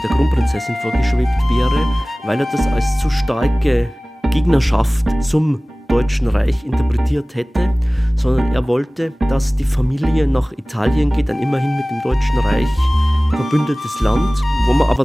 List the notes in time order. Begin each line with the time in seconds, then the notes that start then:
Already playing: A#5
0.10 C2 A#3 D4 G4 A#4
0.36 A#3 D4 G4 A#4
0.41 G5
0.56 F5
0.93 A#1 A#3 D4 G4 A#4
1.23 G5
1.36 A1 C6
1.76 A#3 D4 G4 A#4
2.01 muted clean electric guitar stroke
2.06 A#5
2.21 G5
2.58 G1 A#3 D4 G4 A#4
3.01 G1
3.41 A1 A#3 D4 G4 A#4
4.24 A#1 A#3 D4 G4 A#4
4.49 A#3 D4 G4 A#4
4.66 A1
5.06 F1 A#3 D4 G4 A#4
5.90 G1 A#3 D4 G4 A#4
6.31 A#1
6.73 C2 A#3 D4 G4 A#4
6.98 A#3 D4 G4 A#4
7.55 A#1 A#3 D4 G4 A#4
7.97 A1
8.38 A#3 D4 G4 A#4
8.64 muted clean electric guitar stroke
9.21 G1 A#3 D4 G4 A#4
9.62 G1
10.03 A1 A#3 D4 G4 A#4
10.86 A#1 A#3 D4 G4 A#4
11.11 A#3 D4 G4 A#4
11.29 G5
12.11 G1 A#5
12.51 A#3 D4 G4 A#4
12.77 C2 C6
12.93 D2
13.30 A#3 D4 G4 A#4 E6
13.36 D6
13.59 A#3 D4 G4 A#4
13.76 D6
14.01 G1
14.16 A#3 D4 G4 A#4
14.43 A#5
14.59 A1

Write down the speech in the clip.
der Kronprinzessin vorgeschwebt wäre, weil er das als zu starke Gegnerschaft zum Deutschen Reich interpretiert hätte, sondern er wollte, dass die Familie nach Italien geht, ein immerhin mit dem Deutschen Reich verbündetes Land, wo man aber